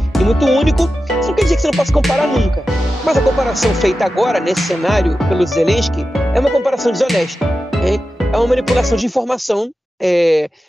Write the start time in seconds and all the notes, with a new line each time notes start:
0.15 D2 A3 D4 F#4 A4, kick, closed hi-hat
0.47 D5
0.62 C#2 A3 D4 F#4 A4, kick
0.78 closed hi-hat
1.09 B1 A3 D4 F#4 A4 B4
1.41 C#5, kick, closed hi-hat
1.73 snare
1.89 kick
2.04 finger snap, cross-stick, snare, closed hi-hat
2.20 A3 D4 F#4 A4
2.36 C#2 D5, kick
2.67 B1 B3 D4 F#4 A4 B4, downlifter
3.15 G#1 B3 D4 F#4 A4
3.62 A1 B3 D4 F#4 A4 B4, finger snap, snare
3.78 B4
4.25 B3 D4 F#4 A4
4.57 finger snap, snare
4.88 B1 B3 D4 F#4 A4
5.20 E2 B3 D4 E4 A4
5.52 D5
5.67 D2 B3 D4 E4 A4
6.15 B1 B3 D4 E4 A4 C#5
6.47 B4
6.78 B3 D4 E4 A4
7.09 finger snap, snare
7.41 C#2 B3 D4 E4 A4 D5
7.73 C#2 G#3 C#4 E4 G#4 E5, riser
8.20 A1 G#3 C#4 E4 G#4 B4
8.67 B1 G#3 C#4 E4 G#4 C#5, finger snap, snare
8.84 C#5